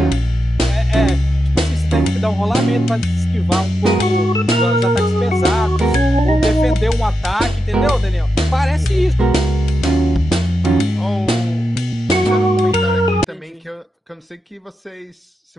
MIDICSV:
0, 0, Header, 1, 5, 480
1, 0, Start_track
1, 0, Key_signature, -6, "minor"
1, 0, Tempo, 485830
1, 110, Time_signature, 4, 2, 24, 8
1, 13085, End_track
2, 0, Start_track
2, 0, Title_t, "Tonewheel organ"
2, 0, Program_c, 0, 16
2, 3823, Note_on_c, 0, 68, 83
2, 3968, Note_off_c, 0, 68, 0
2, 3976, Note_on_c, 0, 66, 80
2, 4271, Note_off_c, 0, 66, 0
2, 4300, Note_on_c, 0, 69, 84
2, 4364, Note_off_c, 0, 69, 0
2, 4463, Note_on_c, 0, 70, 93
2, 4929, Note_on_c, 0, 68, 92
2, 4942, Note_off_c, 0, 70, 0
2, 5227, Note_off_c, 0, 68, 0
2, 5250, Note_on_c, 0, 66, 66
2, 5692, Note_off_c, 0, 66, 0
2, 5879, Note_on_c, 0, 61, 86
2, 6108, Note_on_c, 0, 62, 81
2, 6116, Note_off_c, 0, 61, 0
2, 6202, Note_off_c, 0, 62, 0
2, 6209, Note_on_c, 0, 63, 110
2, 6651, Note_off_c, 0, 63, 0
2, 11971, Note_on_c, 0, 66, 89
2, 12557, Note_off_c, 0, 66, 0
2, 12582, Note_on_c, 0, 70, 95
2, 12922, Note_on_c, 0, 68, 100
2, 12925, Note_off_c, 0, 70, 0
2, 13085, Note_off_c, 0, 68, 0
2, 13085, End_track
3, 0, Start_track
3, 0, Title_t, "Hollow-body jazz guitar"
3, 0, Program_c, 1, 26
3, 0, Note_on_c, 1, 54, 63
3, 0, Note_on_c, 1, 61, 57
3, 0, Note_on_c, 1, 65, 68
3, 99, Note_off_c, 1, 54, 0
3, 101, Note_off_c, 1, 61, 0
3, 101, Note_off_c, 1, 65, 0
3, 927, Note_on_c, 1, 51, 58
3, 931, Note_on_c, 1, 54, 60
3, 934, Note_on_c, 1, 61, 66
3, 938, Note_on_c, 1, 65, 56
3, 1059, Note_off_c, 1, 51, 0
3, 1061, Note_off_c, 1, 54, 0
3, 1062, Note_off_c, 1, 61, 0
3, 1064, Note_off_c, 1, 65, 0
3, 1893, Note_on_c, 1, 51, 64
3, 1896, Note_on_c, 1, 54, 58
3, 1898, Note_on_c, 1, 61, 63
3, 1900, Note_on_c, 1, 65, 67
3, 2022, Note_off_c, 1, 51, 0
3, 2024, Note_off_c, 1, 54, 0
3, 2025, Note_off_c, 1, 61, 0
3, 2026, Note_off_c, 1, 65, 0
3, 2529, Note_on_c, 1, 51, 49
3, 2532, Note_on_c, 1, 54, 51
3, 2536, Note_on_c, 1, 61, 53
3, 2539, Note_on_c, 1, 65, 57
3, 2816, Note_off_c, 1, 51, 0
3, 2817, Note_off_c, 1, 54, 0
3, 2820, Note_off_c, 1, 61, 0
3, 2821, Note_off_c, 1, 65, 0
3, 3798, Note_on_c, 1, 56, 63
3, 3803, Note_on_c, 1, 59, 60
3, 3806, Note_on_c, 1, 66, 72
3, 3812, Note_on_c, 1, 70, 72
3, 3935, Note_off_c, 1, 56, 0
3, 3938, Note_off_c, 1, 59, 0
3, 3939, Note_off_c, 1, 66, 0
3, 3943, Note_off_c, 1, 70, 0
3, 5727, Note_on_c, 1, 56, 61
3, 5733, Note_on_c, 1, 59, 65
3, 5740, Note_on_c, 1, 66, 69
3, 5741, Note_on_c, 1, 70, 79
3, 5860, Note_off_c, 1, 56, 0
3, 5864, Note_off_c, 1, 59, 0
3, 5867, Note_off_c, 1, 66, 0
3, 5868, Note_off_c, 1, 70, 0
3, 7638, Note_on_c, 1, 56, 66
3, 7644, Note_on_c, 1, 59, 65
3, 7644, Note_on_c, 1, 66, 67
3, 7647, Note_on_c, 1, 70, 67
3, 7776, Note_off_c, 1, 56, 0
3, 7779, Note_off_c, 1, 59, 0
3, 7779, Note_off_c, 1, 66, 0
3, 7780, Note_off_c, 1, 70, 0
3, 9080, Note_on_c, 1, 56, 58
3, 9086, Note_on_c, 1, 59, 60
3, 9090, Note_on_c, 1, 66, 65
3, 9095, Note_on_c, 1, 70, 67
3, 9681, Note_off_c, 1, 56, 0
3, 9684, Note_off_c, 1, 59, 0
3, 9686, Note_off_c, 1, 66, 0
3, 9689, Note_off_c, 1, 70, 0
3, 9713, Note_on_c, 1, 51, 49
3, 9720, Note_on_c, 1, 54, 58
3, 9724, Note_on_c, 1, 61, 61
3, 9725, Note_on_c, 1, 65, 63
3, 10008, Note_off_c, 1, 51, 0
3, 10011, Note_off_c, 1, 54, 0
3, 10013, Note_off_c, 1, 61, 0
3, 10014, Note_off_c, 1, 65, 0
3, 10515, Note_on_c, 1, 51, 66
3, 10521, Note_on_c, 1, 54, 68
3, 10525, Note_on_c, 1, 61, 75
3, 10526, Note_on_c, 1, 65, 74
3, 10654, Note_off_c, 1, 51, 0
3, 10657, Note_off_c, 1, 54, 0
3, 10659, Note_off_c, 1, 61, 0
3, 10659, Note_off_c, 1, 65, 0
3, 12115, Note_on_c, 1, 58, 66
3, 12117, Note_on_c, 1, 63, 55
3, 12121, Note_on_c, 1, 66, 60
3, 12408, Note_off_c, 1, 58, 0
3, 12409, Note_off_c, 1, 63, 0
3, 12411, Note_off_c, 1, 66, 0
3, 13085, End_track
4, 0, Start_track
4, 0, Title_t, "Tonewheel organ"
4, 0, Program_c, 2, 16
4, 106, Note_on_c, 2, 34, 80
4, 573, Note_off_c, 2, 34, 0
4, 589, Note_on_c, 2, 35, 81
4, 1055, Note_off_c, 2, 35, 0
4, 1070, Note_on_c, 2, 37, 88
4, 1536, Note_off_c, 2, 37, 0
4, 1551, Note_on_c, 2, 39, 88
4, 2017, Note_off_c, 2, 39, 0
4, 2031, Note_on_c, 2, 42, 79
4, 2497, Note_off_c, 2, 42, 0
4, 2511, Note_on_c, 2, 46, 83
4, 2977, Note_off_c, 2, 46, 0
4, 2987, Note_on_c, 2, 41, 83
4, 3455, Note_off_c, 2, 41, 0
4, 3464, Note_on_c, 2, 42, 83
4, 3933, Note_off_c, 2, 42, 0
4, 3949, Note_on_c, 2, 44, 86
4, 4416, Note_off_c, 2, 44, 0
4, 4423, Note_on_c, 2, 46, 85
4, 4893, Note_off_c, 2, 46, 0
4, 4907, Note_on_c, 2, 42, 81
4, 5375, Note_off_c, 2, 42, 0
4, 5384, Note_on_c, 2, 39, 84
4, 5854, Note_off_c, 2, 39, 0
4, 5863, Note_on_c, 2, 35, 83
4, 6333, Note_off_c, 2, 35, 0
4, 6345, Note_on_c, 2, 34, 85
4, 6814, Note_off_c, 2, 34, 0
4, 6816, Note_on_c, 2, 32, 84
4, 7129, Note_off_c, 2, 32, 0
4, 7151, Note_on_c, 2, 32, 43
4, 7229, Note_off_c, 2, 32, 0
4, 7307, Note_on_c, 2, 30, 81
4, 7775, Note_off_c, 2, 30, 0
4, 7789, Note_on_c, 2, 32, 87
4, 8256, Note_off_c, 2, 32, 0
4, 8269, Note_on_c, 2, 39, 90
4, 8736, Note_off_c, 2, 39, 0
4, 8742, Note_on_c, 2, 35, 84
4, 9212, Note_off_c, 2, 35, 0
4, 9223, Note_on_c, 2, 37, 83
4, 9693, Note_off_c, 2, 37, 0
4, 9698, Note_on_c, 2, 39, 83
4, 10170, Note_off_c, 2, 39, 0
4, 10179, Note_on_c, 2, 41, 87
4, 10651, Note_off_c, 2, 41, 0
4, 10655, Note_on_c, 2, 44, 82
4, 11128, Note_off_c, 2, 44, 0
4, 11142, Note_on_c, 2, 46, 82
4, 11611, Note_off_c, 2, 46, 0
4, 11618, Note_on_c, 2, 47, 83
4, 11779, Note_off_c, 2, 47, 0
4, 11783, Note_on_c, 2, 46, 58
4, 11941, Note_on_c, 2, 42, 67
4, 11947, Note_off_c, 2, 46, 0
4, 12094, Note_off_c, 2, 42, 0
4, 12102, Note_on_c, 2, 44, 83
4, 12572, Note_off_c, 2, 44, 0
4, 12585, Note_on_c, 2, 42, 79
4, 13053, Note_off_c, 2, 42, 0
4, 13085, End_track
5, 0, Start_track
5, 0, Title_t, "Drums"
5, 114, Note_on_c, 9, 51, 59
5, 213, Note_off_c, 9, 51, 0
5, 588, Note_on_c, 9, 38, 62
5, 589, Note_on_c, 9, 44, 47
5, 589, Note_on_c, 9, 51, 65
5, 687, Note_off_c, 9, 38, 0
5, 688, Note_off_c, 9, 44, 0
5, 688, Note_off_c, 9, 51, 0
5, 920, Note_on_c, 9, 51, 46
5, 1019, Note_off_c, 9, 51, 0
5, 1071, Note_on_c, 9, 51, 61
5, 1169, Note_off_c, 9, 51, 0
5, 1552, Note_on_c, 9, 38, 66
5, 1553, Note_on_c, 9, 44, 59
5, 1553, Note_on_c, 9, 51, 66
5, 1651, Note_off_c, 9, 38, 0
5, 1652, Note_off_c, 9, 44, 0
5, 1652, Note_off_c, 9, 51, 0
5, 1887, Note_on_c, 9, 51, 43
5, 1986, Note_off_c, 9, 51, 0
5, 2037, Note_on_c, 9, 51, 69
5, 2136, Note_off_c, 9, 51, 0
5, 2516, Note_on_c, 9, 38, 63
5, 2517, Note_on_c, 9, 44, 51
5, 2517, Note_on_c, 9, 51, 61
5, 2615, Note_off_c, 9, 38, 0
5, 2616, Note_off_c, 9, 44, 0
5, 2616, Note_off_c, 9, 51, 0
5, 2843, Note_on_c, 9, 51, 47
5, 2942, Note_off_c, 9, 51, 0
5, 2992, Note_on_c, 9, 51, 55
5, 3091, Note_off_c, 9, 51, 0
5, 3474, Note_on_c, 9, 38, 65
5, 3475, Note_on_c, 9, 44, 59
5, 3475, Note_on_c, 9, 51, 64
5, 3573, Note_off_c, 9, 38, 0
5, 3574, Note_off_c, 9, 44, 0
5, 3574, Note_off_c, 9, 51, 0
5, 3804, Note_on_c, 9, 38, 48
5, 3903, Note_off_c, 9, 38, 0
5, 3953, Note_on_c, 9, 51, 67
5, 4052, Note_off_c, 9, 51, 0
5, 4431, Note_on_c, 9, 38, 66
5, 4432, Note_on_c, 9, 44, 51
5, 4432, Note_on_c, 9, 51, 60
5, 4529, Note_off_c, 9, 38, 0
5, 4530, Note_off_c, 9, 44, 0
5, 4530, Note_off_c, 9, 51, 0
5, 4762, Note_on_c, 9, 51, 46
5, 4860, Note_off_c, 9, 51, 0
5, 4913, Note_on_c, 9, 51, 60
5, 5012, Note_off_c, 9, 51, 0
5, 5385, Note_on_c, 9, 38, 68
5, 5386, Note_on_c, 9, 44, 52
5, 5386, Note_on_c, 9, 51, 70
5, 5483, Note_off_c, 9, 38, 0
5, 5484, Note_off_c, 9, 44, 0
5, 5484, Note_off_c, 9, 51, 0
5, 5719, Note_on_c, 9, 51, 43
5, 5818, Note_off_c, 9, 51, 0
5, 5870, Note_on_c, 9, 51, 65
5, 5968, Note_off_c, 9, 51, 0
5, 6348, Note_on_c, 9, 38, 58
5, 6349, Note_on_c, 9, 44, 53
5, 6349, Note_on_c, 9, 51, 60
5, 6447, Note_off_c, 9, 38, 0
5, 6448, Note_off_c, 9, 44, 0
5, 6448, Note_off_c, 9, 51, 0
5, 6676, Note_on_c, 9, 51, 47
5, 6775, Note_off_c, 9, 51, 0
5, 6832, Note_on_c, 9, 51, 59
5, 6931, Note_off_c, 9, 51, 0
5, 7162, Note_on_c, 9, 51, 57
5, 7260, Note_off_c, 9, 51, 0
5, 7316, Note_on_c, 9, 38, 63
5, 7317, Note_on_c, 9, 44, 60
5, 7415, Note_off_c, 9, 38, 0
5, 7416, Note_off_c, 9, 44, 0
5, 7793, Note_on_c, 9, 51, 59
5, 7892, Note_off_c, 9, 51, 0
5, 8272, Note_on_c, 9, 38, 64
5, 8273, Note_on_c, 9, 44, 52
5, 8273, Note_on_c, 9, 51, 72
5, 8371, Note_off_c, 9, 38, 0
5, 8372, Note_off_c, 9, 44, 0
5, 8372, Note_off_c, 9, 51, 0
5, 8752, Note_on_c, 9, 51, 61
5, 8851, Note_off_c, 9, 51, 0
5, 9230, Note_on_c, 9, 38, 70
5, 9231, Note_on_c, 9, 44, 49
5, 9231, Note_on_c, 9, 51, 70
5, 9329, Note_off_c, 9, 38, 0
5, 9330, Note_off_c, 9, 44, 0
5, 9330, Note_off_c, 9, 51, 0
5, 9564, Note_on_c, 9, 51, 41
5, 9663, Note_off_c, 9, 51, 0
5, 9714, Note_on_c, 9, 38, 38
5, 9715, Note_on_c, 9, 51, 60
5, 9813, Note_off_c, 9, 38, 0
5, 9814, Note_off_c, 9, 51, 0
5, 10036, Note_on_c, 9, 36, 52
5, 10135, Note_off_c, 9, 36, 0
5, 10191, Note_on_c, 9, 38, 64
5, 10192, Note_on_c, 9, 44, 54
5, 10192, Note_on_c, 9, 51, 60
5, 10290, Note_off_c, 9, 38, 0
5, 10291, Note_off_c, 9, 44, 0
5, 10291, Note_off_c, 9, 51, 0
5, 10519, Note_on_c, 9, 51, 43
5, 10618, Note_off_c, 9, 51, 0
5, 10671, Note_on_c, 9, 51, 58
5, 10770, Note_off_c, 9, 51, 0
5, 11147, Note_on_c, 9, 38, 65
5, 11148, Note_on_c, 9, 44, 51
5, 11148, Note_on_c, 9, 51, 65
5, 11246, Note_off_c, 9, 38, 0
5, 11247, Note_off_c, 9, 44, 0
5, 11247, Note_off_c, 9, 51, 0
5, 11627, Note_on_c, 9, 51, 60
5, 11726, Note_off_c, 9, 51, 0
5, 11953, Note_on_c, 9, 38, 75
5, 11954, Note_on_c, 9, 51, 63
5, 12051, Note_off_c, 9, 38, 0
5, 12052, Note_off_c, 9, 51, 0
5, 12102, Note_on_c, 9, 44, 57
5, 12201, Note_off_c, 9, 44, 0
5, 12434, Note_on_c, 9, 51, 42
5, 12533, Note_off_c, 9, 51, 0
5, 12587, Note_on_c, 9, 51, 68
5, 12686, Note_off_c, 9, 51, 0
5, 13085, End_track
0, 0, End_of_file